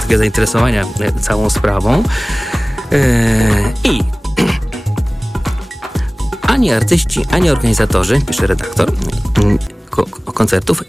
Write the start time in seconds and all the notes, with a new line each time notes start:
Already playing: G#5
0.10 kick, shaker
0.23 cross-stick, shaker
0.34 G#1, open hi-hat, high woodblock, low woodblock
0.47 B3 D#4 F#4 A#4, cross-stick, shaker
0.58 kick, clap, shaker
0.71 F#1, cross-stick, shaker
0.83 B3 D#4 F#4 A#4, open hi-hat
0.96 G#2, mid tom, shaker
1.07 kick, cross-stick, shaker
1.20 D#1
1.32 F#1, cross-stick, mid tom, open hi-hat
1.45 G#1, kick, low woodblock, shaker
1.56 kick, cross-stick, clap, shaker
1.69 G#1, high woodblock
1.80 open hi-hat
1.93 F#1, cross-stick, clap, shaker
2.05 kick, shaker
2.18 cross-stick, shaker
2.29 G#1, open hi-hat, low woodblock
2.42 cross-stick, shaker
2.54 kick, clap, shaker
2.66 F#1, shaker
2.78 cross-stick, open hi-hat, low woodblock
2.91 G#2, mid tom, shaker
3.02 kick, cross-stick, high woodblock, shaker
3.15 D#1
3.27 F#1, cross-stick, open hi-hat
3.40 G#1 B3 D#4 F#4 A#4, shaker
3.51 kick, clap, shaker
3.64 G#1 B3 D#4 F#4 A#4, cross-stick, low woodblock
3.76 open hi-hat
3.88 F#1, cross-stick, clap, shaker
4.00 kick, shaker
4.13 cross-stick, shaker
4.24 G#1, open hi-hat, low woodblock
4.37 B3 D#4 F#4 A#4, high woodblock, shaker
4.49 kick, cross-stick, clap, shaker
4.62 F#1, shaker
4.73 B3 D#4 F#4 A#4, open hi-hat
4.86 G#2, mid tom, shaker
4.97 kick, cross-stick, shaker
5.11 D#1
5.22 mid tom, open hi-hat
5.35 D#1, kick, cross-stick, low woodblock, shaker
5.46 kick, clap, shaker
5.59 cross-stick
5.71 open hi-hat, high woodblock
5.84 cross-stick, clap, shaker
5.95 kick, cross-stick, shaker
6.08 shaker
6.20 G#1, open hi-hat, low woodblock
6.32 cross-stick, shaker
6.44 kick, clap, shaker
6.57 F#1, cross-stick, shaker
6.68 open hi-hat, low woodblock
6.81 G#2, cross-stick, mid tom, high woodblock, shaker
6.93 kick, shaker
7.05 D#1
7.17 F#1, cross-stick, open hi-hat
7.30 G#1 B3 D#4 F#4 A#4, shaker
7.41 kick, cross-stick, clap, shaker
7.54 G#1 B3 D#4 F#4 A#4, low woodblock
7.66 cross-stick, open hi-hat
7.79 F#1, clap, shaker
7.90 kick, shaker
8.03 cross-stick, shaker
8.15 G#1, open hi-hat, high woodblock, low woodblock
8.27 B3 D#4 F#4 A#4, cross-stick, shaker
8.39 kick, clap, shaker
8.52 F#1, cross-stick, shaker
8.63 B3 D#4 F#4 A#4, open hi-hat
8.76 G#2, mid tom, shaker
8.88 kick, cross-stick, shaker
9.01 D#1
9.12 F#1, cross-stick, mid tom, open hi-hat
9.25 G#1, kick, low woodblock, shaker
9.37 kick, cross-stick, clap, shaker
9.49 G#1, high woodblock
9.61 open hi-hat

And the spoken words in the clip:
takiego zainteresowania całą sprawą. I ani artyści, ani organizatorzy, pisze redaktor, koncertów